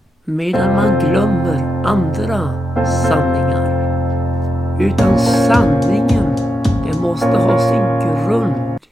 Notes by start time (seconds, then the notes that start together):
0.53 F1 F2 C4 F4 A4 C5
0.81 C4 F4 A4 C5
2.76 F1 F2 C4 F4 A4 C5
3.03 C4 F4 A4 C5
4.98 A#1 A#2 C#4 F4 A#4 C#5, kick, closed hi-hat
5.26 C#4 F4 A#4 C5, closed hi-hat
5.33 C#5
5.54 kick, closed hi-hat
5.82 closed hi-hat
6.09 kick, closed hi-hat
6.37 closed hi-hat
6.65 kick, closed hi-hat
6.93 closed hi-hat
7.21 A#1 A#2 C#4 F4 A#4 C#5
7.49 C#4 F4 A#4 C#5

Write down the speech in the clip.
medan man glömmer andra sanningar. Utan sanningen, den måste ha sin grund